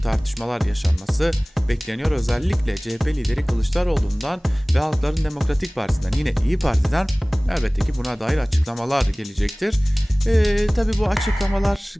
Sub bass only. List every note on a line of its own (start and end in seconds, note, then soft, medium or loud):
0.00 0.14 F1 loud
0.13 0.22 G1 medium
0.85 0.94 D2 medium
1.33 1.42 G1 loud
1.70 1.78 F1 loud
2.05 2.43 G1 loud
2.42 2.50 G2 medium
3.25 3.34 G1 loud
3.62 3.98 F1 medium
3.97 4.06 G1 medium
4.69 4.78 D2 medium
5.17 5.26 G1 loud
5.54 5.62 F1 loud
5.89 6.20 G1 loud
6.26 6.68 G1 medium
6.74 6.82 C2 medium
7.09 7.18 G1 loud
7.46 7.82 F1 loud
7.81 7.90 G1 medium
8.53 8.62 D2 medium
9.01 9.10 G1 loud
9.38 9.46 F1 loud
9.73 10.04 G1 loud
10.10 10.33 G1 medium
10.34 10.42 D2 medium
10.45 10.88 D1 medium
10.93 11.02 G1 loud
11.30 11.66 F1 loud
11.65 11.74 G1 medium